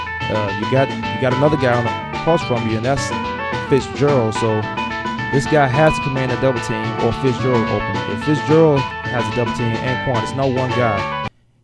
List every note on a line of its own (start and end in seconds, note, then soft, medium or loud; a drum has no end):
0.00 0.29 E2 medium
0.06 0.19 A4 medium
0.20 0.35 A3 medium
0.20 0.34 C#4 medium
0.20 0.34 A4 medium
0.20 0.33 A4 medium
0.20 snare soft
0.20 low conga medium
0.20 shekere medium
0.34 0.60 A1 medium
0.34 0.51 C#4 soft
0.34 0.51 A4 medium
0.34 0.47 B4 medium
0.34 muted clean electric guitar stroke soft
0.34 snare medium
0.34 high conga medium
0.34 low agogo medium
0.34 shekere soft
0.48 0.62 A4 medium
0.48 kick medium
0.48 shekere medium
0.62 0.99 A1 medium
0.62 0.75 B4 medium
0.62 snare medium
0.62 high conga medium
0.74 0.92 E3 medium
0.74 0.92 A3 medium
0.74 0.93 C#4 medium
0.74 1.02 A4 medium
0.74 0.93 A4 medium
0.74 low conga medium
0.74 shekere medium
0.89 snare medium
0.89 high conga medium
0.89 low agogo medium
1.02 1.53 G1 medium
1.02 1.20 G3 medium
1.02 1.20 B3 medium
1.02 1.20 D4 medium
1.02 1.30 A4 medium
1.02 1.21 A4 medium
1.02 kick medium
1.02 shekere medium
1.30 1.47 G3 medium
1.30 1.48 B3 medium
1.30 1.48 D4 medium
1.30 1.45 A4 medium
1.30 1.49 A4 medium
1.30 1.44 B4 medium
1.30 snare medium
1.30 low agogo medium
1.30 shekere medium
1.44 1.59 F#4 medium
1.44 1.71 B4 medium
1.44 snare soft
1.44 high conga medium
1.44 shekere soft
1.57 1.96 G1 loud
1.57 1.73 G4 loud
1.57 kick medium
1.57 shekere medium
1.71 1.84 B3 soft
1.71 1.86 F#4 medium
1.71 1.85 A4 soft
1.71 1.84 A4 medium
1.71 muted clean electric guitar stroke soft
1.71 snare medium
1.85 2.02 G3 medium
1.85 2.03 B3 medium
1.85 2.03 D4 medium
1.85 2.02 E4 medium
1.85 2.12 A4 medium
1.85 2.03 A4 medium
1.85 snare medium
1.85 low conga medium
1.85 low agogo medium
2.00 2.50 D2 medium
2.00 2.16 D#4 medium
2.13 2.28 D4 medium
2.13 2.27 G4 medium
2.13 kick medium
2.13 snare medium
2.13 low agogo medium
2.13 shekere medium
2.27 2.37 B3 medium
2.27 2.41 B4 medium
2.40 2.55 G3 medium
2.40 2.54 D4 medium
2.40 2.55 G4 medium
2.40 2.52 A4 medium
2.40 muted clean electric guitar stroke medium
2.40 low conga medium
2.40 shekere medium
2.54 2.81 G1 medium
2.54 2.72 B3 soft
2.54 2.72 D4 medium
2.54 2.82 G4 medium
2.54 2.71 A4 medium
2.54 snare medium
2.54 high conga medium
2.54 low agogo medium
2.54 shekere soft
2.69 kick medium
2.69 shekere medium
2.83 3.20 F#1 medium
2.83 snare medium
2.83 high conga medium
2.96 3.13 G3 medium
2.96 3.14 B3 medium
2.96 3.14 D4 medium
2.96 3.10 A4 medium
2.96 3.15 A4 medium
2.96 3.13 C#5 medium
2.96 low conga medium
2.96 shekere medium
3.11 3.25 A#4 medium
3.11 3.37 B4 medium
3.11 snare medium
3.11 high conga medium
3.11 low agogo medium
3.23 3.74 E1 medium
3.23 3.41 G3 medium
3.23 3.41 B3 medium
3.23 3.41 E4 medium
3.23 3.41 G4 medium
3.23 3.41 B4 medium
3.23 kick medium
3.23 shekere medium
3.39 3.51 A4 medium
3.39 3.54 C#5 loud
3.51 3.69 G3 medium
3.51 3.69 B3 medium
3.51 3.69 E4 medium
3.51 3.70 G4 medium
3.51 3.69 B4 medium
3.51 muted clean electric guitar stroke medium
3.51 snare medium
3.51 low conga medium
3.51 low agogo medium
3.51 shekere medium
3.67 3.83 A4 medium
3.67 high conga medium
3.67 shekere soft
3.80 4.18 E1 loud
3.80 3.97 G4 medium
3.80 kick medium
3.80 shekere medium
3.93 4.06 B3 soft
3.93 4.08 B3 medium
3.93 4.07 E4 soft
3.93 4.07 G4 medium
3.93 snare medium
4.07 4.24 G3 medium
4.07 4.24 B3 medium
4.07 4.23 E4 medium
4.07 4.25 E4 medium
4.07 4.34 G4 medium
4.07 4.25 G4 medium
4.07 snare medium
4.07 high conga medium
4.07 low agogo medium
4.07 shekere medium
4.22 4.71 B1 medium
4.22 4.34 G4 medium
4.22 shekere soft
4.35 4.50 G4 medium
4.35 4.49 B4 medium
4.35 kick medium
4.35 snare medium
4.35 low agogo medium
4.35 shekere medium
4.49 4.63 F#4 medium
4.49 4.62 A4 medium
4.61 4.77 G3 medium
4.61 4.77 B3 medium
4.61 4.78 E4 medium
4.61 4.77 E4 medium
4.61 4.76 G4 medium
4.61 4.76 A4 medium
4.61 low conga medium
4.61 shekere medium
4.76 5.02 E1 medium
4.76 4.94 B3 soft
4.76 4.89 D4 medium
4.76 4.94 E4 soft
4.76 4.93 G4 soft
4.76 4.90 B4 medium
4.76 snare medium
4.76 high conga medium
4.76 low agogo medium
4.76 shekere soft
4.90 5.07 E4 medium
4.90 5.04 A4 medium
4.90 kick medium
4.90 shekere medium
5.05 5.42 C#2 medium
5.05 5.18 B4 medium
5.05 snare medium
5.05 high conga medium
5.17 5.34 G3 medium
5.17 5.35 B3 medium
5.17 5.35 E4 medium
5.17 5.36 G4 medium
5.17 5.45 A4 medium
5.17 low conga medium
5.17 shekere loud
5.33 snare medium
5.33 high conga medium
5.33 low agogo medium
5.33 shekere soft
5.45 5.96 D2 medium
5.45 5.62 E3 medium
5.45 5.62 A3 medium
5.45 5.63 E4 medium
5.45 5.63 F#4 medium
5.45 5.72 A4 medium
5.45 9.84 E5 medium
5.45 7.65 F#5 medium
5.45 7.65 D6 medium
5.45 kick medium
5.45 shekere medium
5.73 5.90 E3 medium
5.73 5.91 A3 medium
5.73 5.91 E4 medium
5.73 5.91 F#4 medium
5.73 5.86 B4 medium
5.73 snare medium
5.73 low agogo medium
5.73 shekere medium
5.88 6.14 B4 medium
5.88 high conga medium
5.88 shekere soft
6.01 6.39 D2 loud
6.01 kick medium
6.01 shekere medium
6.14 6.28 A3 soft
6.14 6.29 E4 soft
6.14 6.28 F#4 medium
6.14 6.27 A4 medium
6.14 snare medium
6.28 6.46 E3 medium
6.28 6.46 A3 medium
6.28 6.46 E4 medium
6.28 6.47 F#4 medium
6.28 6.54 A4 medium
6.28 6.81 B4 medium
6.28 snare medium
6.28 low conga medium
6.28 low agogo medium
6.28 shekere medium
6.43 6.93 A1 medium
6.56 6.69 A4 medium
6.56 kick medium
6.56 snare medium
6.56 low agogo medium
6.56 shekere medium
6.70 6.83 A4 medium
6.83 6.98 E3 medium
6.83 6.99 A3 medium
6.83 6.98 E4 medium
6.83 6.97 F#4 medium
6.83 7.40 A4 medium
6.83 muted clean electric guitar stroke medium
6.83 low conga medium
6.83 shekere medium
6.98 7.23 D2 medium
6.98 7.15 A3 soft
6.98 7.15 E4 soft
6.98 7.14 F#4 medium
6.98 7.24 F#4 medium
6.98 snare medium
6.98 high conga medium
6.98 low agogo medium
6.98 shekere soft
7.11 kick medium
7.11 shekere medium
7.26 7.63 D2 medium
7.26 snare medium
7.26 high conga medium
7.38 7.56 E3 medium
7.38 7.57 A3 medium
7.38 7.57 E4 medium
7.38 7.57 F#4 medium
7.38 7.94 C#5 loud
7.38 low conga medium
7.38 shekere loud
7.53 7.80 B4 medium
7.53 snare medium
7.53 high conga medium
7.53 low agogo medium
7.66 8.17 A1 medium
7.66 7.83 E3 medium
7.66 7.84 A3 medium
7.66 7.84 C#4 medium
7.66 7.84 A4 medium
7.66 11.28 A5 medium
7.66 9.86 C#6 medium
7.66 kick medium
7.66 shekere medium
7.80 7.93 A4 medium
7.94 8.11 E3 medium
7.94 8.11 A3 medium
7.94 8.12 C#4 medium
7.94 8.12 A4 medium
7.94 8.24 B4 medium
7.94 muted clean electric guitar stroke medium
7.94 snare medium
7.94 low agogo medium
7.94 shekere medium
8.09 snare soft
8.09 high conga medium
8.09 shekere soft
8.21 8.60 A1 medium
8.21 8.48 A4 medium
8.21 8.50 A4 medium
8.21 kick medium
8.21 shekere medium
8.36 8.48 A3 soft
8.36 8.49 C#4 soft
8.36 8.49 A4 medium
8.36 snare medium
8.48 8.66 E3 medium
8.48 8.66 A3 medium
8.48 8.75 G4 medium
8.48 8.67 A4 medium
8.48 muted clean electric guitar stroke medium
8.48 snare medium
8.48 low conga medium
8.48 low agogo medium
8.48 shekere loud
8.64 9.14 E2 medium
8.76 8.90 B4 medium
8.76 kick medium
8.76 snare medium
8.76 low agogo medium
8.76 shekere medium
8.91 9.03 A4 medium
9.04 9.19 E3 medium
9.04 9.19 A3 medium
9.04 9.18 C#4 medium
9.04 9.18 A4 medium
9.04 9.17 A4 medium
9.04 low conga medium
9.04 shekere medium
9.18 9.44 A1 medium
9.18 9.36 A3 soft
9.18 9.35 C#4 medium
9.18 9.35 A4 medium
9.18 9.32 B4 medium
9.18 snare medium
9.18 high conga medium
9.18 low agogo medium
9.18 shekere soft
9.31 9.46 A4 medium
9.31 kick medium
9.31 shekere medium
9.46 9.83 D2 medium
9.46 9.58 B4 medium
9.46 snare medium
9.46 high conga medium
9.58 9.76 E3 medium
9.58 9.77 A3 medium
9.58 9.77 C#4 medium
9.58 9.85 A4 medium
9.58 9.77 A4 medium
9.58 low conga medium
9.58 shekere medium
9.73 snare medium
9.73 high conga medium
9.73 low agogo medium
9.85 10.37 G1 medium
9.85 10.04 G3 medium
9.85 10.04 B3 medium
9.85 10.04 D4 medium
9.85 10.13 A4 medium
9.85 10.04 A4 medium
9.85 11.28 G5 medium
9.85 11.28 B5 medium
9.85 kick medium
9.85 shekere medium
10.14 10.32 G3 medium
10.14 10.32 B3 medium
10.14 10.33 D4 medium
10.14 10.33 A4 medium
10.14 10.28 B4 medium
10.14 snare medium
10.14 low agogo medium
10.14 shekere medium
10.29 snare soft
10.29 high conga medium
10.29 shekere soft
10.42 10.81 G1 loud
10.42 kick medium
10.42 shekere medium
10.55 10.68 B3 soft
10.55 10.69 D4 soft
10.55 10.69 A4 medium
10.55 10.68 A4 medium
10.55 snare medium
10.69 10.87 G3 medium
10.69 10.87 B3 medium
10.69 10.87 D4 medium
10.69 10.96 A4 medium
10.69 10.88 A4 medium
10.69 11.27 C#5 loud
10.69 snare medium
10.69 low conga medium
10.69 low agogo medium
10.69 shekere medium
10.84 11.28 D2 medium
10.97 11.11 G4 medium
10.97 kick medium
10.97 snare medium
10.97 low agogo medium
10.97 shekere medium
11.12 11.25 B4 medium
11.24 11.28 G3 medium
11.24 11.28 B3 medium
11.24 shekere medium